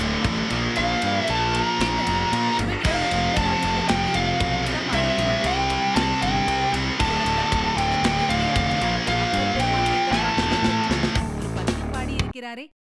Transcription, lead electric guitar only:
0.77 1.16 F5 loud
1.16 1.31 E5 loud
1.30 1.56 A5 loud
1.56 2.55 A#5 loud
2.87 3.37 F5 loud
3.37 3.88 A5 loud
3.88 4.15 G5 loud
4.15 4.63 F5 medium
4.95 5.47 E5 medium
5.46 5.95 G5 loud
5.95 6.22 A5 loud
6.23 6.71 G5 loud
7.00 7.77 A5 loud
7.77 8.31 G5 loud
8.29 8.55 F5 medium
8.56 8.92 F5 medium
9.08 9.61 F5 loud
9.60 10.11 G5 loud
10.12 10.86 A5 medium

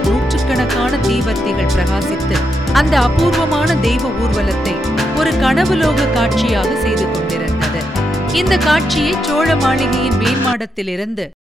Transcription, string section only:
0.00 7.91 C3 medium
0.00 7.91 D4 medium
0.05 4.95 E3 medium
0.05 2.66 B4 medium
2.68 7.91 A3 medium
4.99 7.93 F3 medium
7.95 10.53 D3 medium
7.95 10.53 G3 medium
7.95 10.53 B3 medium
7.95 10.53 F4 medium

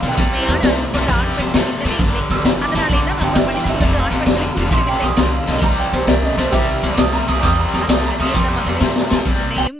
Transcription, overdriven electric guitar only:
0.03 0.16 F2 medium
0.03 0.16 D3 medium
0.17 0.60 C3 medium
0.17 0.60 G3 medium
0.63 0.90 C3 medium
0.63 0.91 A3 medium
0.93 1.07 C3 medium
0.93 1.07 A3 medium
1.08 1.50 C3 medium
1.08 1.51 G3 medium
1.54 1.81 C3 medium
1.54 1.82 A3 medium
1.85 1.98 C3 medium
1.85 1.98 A3 medium
2.00 2.42 G2 medium
2.00 2.42 D3 medium
2.45 2.72 G2 medium
2.45 2.72 E3 medium
2.75 2.88 G2 medium
2.75 2.88 E3 medium
2.90 3.32 G2 medium
2.90 3.32 D3 medium
3.35 3.63 G2 medium
3.35 3.63 E3 medium
3.66 3.79 G2 medium
3.66 3.79 E3 medium
3.81 4.23 F2 medium
3.81 4.23 C3 medium
4.26 4.53 F2 medium
4.26 4.53 D3 medium
4.56 4.69 F2 medium
4.56 4.69 D3 medium
4.70 5.13 F2 medium
4.70 5.13 C3 medium
5.16 5.43 F2 medium
5.16 5.44 D3 medium
5.46 5.60 F2 medium
5.46 5.60 D3 medium
5.62 6.04 C3 medium
5.62 6.04 G3 medium
6.07 6.34 C3 medium
6.07 6.35 A3 medium
6.37 6.50 C3 medium
6.37 6.51 A3 medium
6.51 6.94 C3 medium
6.51 6.94 G3 loud
6.97 7.25 C3 medium
6.97 7.25 A3 medium
7.27 7.40 C3 medium
7.27 7.41 A3 medium
7.42 7.85 C3 medium
7.42 7.85 G3 medium
7.87 8.16 C3 medium
7.87 8.16 A3 medium
8.18 8.32 C3 medium
8.18 8.32 A3 medium
8.34 8.76 C3 medium
8.34 8.77 G3 medium
8.80 9.07 C3 medium
8.80 9.07 A3 medium
9.10 9.23 C3 medium
9.10 9.24 A3 medium
9.25 9.67 C3 medium
9.25 9.67 G3 medium

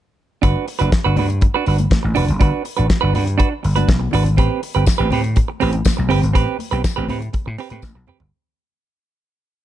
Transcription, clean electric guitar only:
0.42 0.65 D4 medium
0.42 0.66 F#4 medium
0.42 0.66 B4 medium
0.67 muted clean electric guitar stroke soft
0.79 0.91 D4 medium
0.79 0.91 F#4 medium
0.79 0.91 B4 medium
1.04 1.16 D4 medium
1.04 1.17 F#4 medium
1.04 1.18 B4 medium
1.17 1.28 D4 medium
1.17 1.29 F#4 medium
1.17 1.28 B4 medium
1.41 muted clean electric guitar stroke soft
1.54 1.65 D4 medium
1.54 1.66 F#4 medium
1.54 1.67 B4 medium
1.66 1.78 D4 medium
1.66 1.78 F#4 medium
1.66 1.78 B4 medium
1.79 muted clean electric guitar stroke soft
2.03 muted clean electric guitar stroke soft
2.15 2.30 D4 medium
2.15 2.27 F#4 medium
2.15 2.26 B4 medium
2.27 muted clean electric guitar stroke soft
2.40 2.63 D4 medium
2.40 2.64 F#4 medium
2.40 2.64 B4 medium
2.64 muted clean electric guitar stroke soft
2.77 2.87 D4 medium
2.77 2.88 F#4 medium
2.77 2.88 B4 medium
2.89 muted clean electric guitar stroke soft
3.01 3.13 D4 medium
3.01 3.14 F#4 medium
3.01 3.15 B4 medium
3.14 3.25 D4 medium
3.14 3.26 F#4 medium
3.14 3.25 B4 medium
3.26 muted clean electric guitar stroke soft
3.38 3.53 D4 medium
3.38 3.51 F#4 medium
3.38 3.50 B4 loud
3.51 muted clean electric guitar stroke soft
3.63 muted clean electric guitar stroke soft
3.76 3.88 D4 soft
3.76 3.88 F#4 soft
3.76 3.87 B4 medium
4.00 muted clean electric guitar stroke soft
4.13 4.27 D4 medium
4.13 4.26 F#4 medium
4.13 4.25 B4 medium
4.26 muted clean electric guitar stroke soft
4.37 4.60 C4 medium
4.37 4.61 G4 medium
4.37 4.61 B4 medium
4.63 muted clean electric guitar stroke soft
4.75 4.85 C4 medium
4.75 4.86 G4 medium
4.75 4.86 B4 medium
4.86 muted clean electric guitar stroke soft
4.98 5.10 C4 medium
4.98 5.11 G4 medium
4.98 5.12 B4 medium
5.11 5.22 C4 medium
5.11 5.23 G4 medium
5.11 5.22 B4 medium
5.36 muted clean electric guitar stroke soft
5.48 muted clean electric guitar stroke soft
5.60 5.75 C4 medium
5.60 5.73 G4 medium
5.60 5.72 B4 medium
5.73 muted clean electric guitar stroke soft
5.97 muted clean electric guitar stroke soft
6.09 6.24 C4 medium
6.09 6.22 G4 medium
6.09 6.21 B4 loud
6.22 muted clean electric guitar stroke medium
6.33 6.57 C4 medium
6.33 6.58 G4 medium
6.33 6.58 B4 loud
6.59 muted clean electric guitar stroke soft
6.71 6.83 C4 medium
6.71 6.83 G4 medium
6.71 6.83 B4 medium
6.96 7.07 C4 medium
6.96 7.08 G4 medium
6.96 7.09 B4 medium
7.08 7.20 C4 medium
7.08 7.20 G4 medium
7.08 7.19 B4 medium
7.21 muted clean electric guitar stroke medium
7.33 muted clean electric guitar stroke soft
7.46 muted clean electric guitar stroke soft
7.59 7.71 C4 medium
7.59 7.70 G4 medium
7.59 7.69 B4 medium
7.70 7.83 C4 soft
7.70 7.82 G4 medium
7.70 7.82 B4 medium
7.95 muted clean electric guitar stroke medium
8.07 8.22 C4 medium
8.07 8.20 G4 medium
8.07 8.19 B4 medium
8.20 muted clean electric guitar stroke soft

